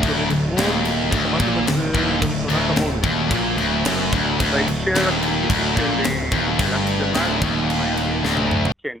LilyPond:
<<
  \new Staff \with { instrumentName = "Analog synth pad" } { \time 4/4 \tempo 4 = 110 <d fis a fis' a'>1~ | <d fis a fis' a'>1~ | <d fis a fis' a'>1~ | <d fis a fis' a'>1 | }
  \new Staff \with { instrumentName = "Distorted electric guitar" } { \clef bass \time 4/4 d,8 d,8 ees,4 d,8 bes,8 d,8 ees,8 | d,8 d,8 d,8 ees,8 bes,8 d,8 fis,8 d,8 | d,8 d,8 ees,4 d,8 bes,8 d,8 ees,8 | g,4 d,8 ees,4. d,4 | }
  \new Staff \with { instrumentName = "Distorted electric guitar" } { \clef bass \time 4/4 d,8 d,8 ees,4 d,8 bes,8 d,8 ees,8 | d,8 d,8 d,8 ees,8 bes,8 d,8 fis,8 d,8 | d,8 d,8 ees,4 d,8 bes,8 d,8 ees,8 | g,4 d,8 ees,4. d,4 | }
  \new Staff \with { instrumentName = "Picked electric bass" } { \clef bass \time 4/4 d,,8 d,,8 ees,,4 d,,8 bes,,8 d,,8 ees,,8 | d,,8 d,,8 d,,8 ees,,8 bes,,8 d,,8 fis,,8 d,,8 | d,,8 d,,8 ees,,4 d,,8 bes,,8 d,,8 ees,,8 | g,,4 d,,8 ees,,4. d,,4 | }
  \new DrumStaff \with { instrumentName = "Drums" } \drummode { \time 4/4 <cymc bd>8 cymc8 <cymc sn>8 cymc8 <cymc bd>8 <cymc bd>8 <cymc sn>8 <cymc bd>8 | <cymc bd>8 cymc8 <cymc sn>8 <cymc bd>8 <cymc bd>8 cymc8 <cymc sn>8 <cymc bd>8 | <cymc bd>8 cymc8 <cymc sn>8 cymc8 <cymc bd>8 <cymc bd>8 <cymc sn>8 <cymc bd>8 | <cymc bd>8 cymc8 <cymc sn>8 <cymc bd>8 cymc8 cymc8 sn16 tommh16 toml16 tomfh16 | }
>>